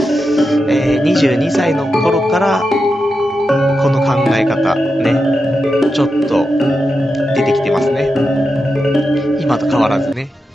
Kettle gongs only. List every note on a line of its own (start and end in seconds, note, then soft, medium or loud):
0.00 0.37 C#2 medium
0.00 1.12 C#4 soft
0.39 2.68 A2 medium
1.94 4.24 A4 soft
2.72 2.80 D4 soft
3.50 5.80 C#3 medium
4.28 4.36 D4 soft
5.06 7.36 C#4 soft
5.84 5.92 D4 soft
6.62 8.91 C#3 medium
7.40 7.48 D4 soft
8.17 10.13 C#4 soft
8.22 10.13 C#2 medium
8.96 9.04 D4 soft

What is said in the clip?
えー、22歳の頃から、この考え方、ね。ちょっと、出てきてますね。今と変わらずね。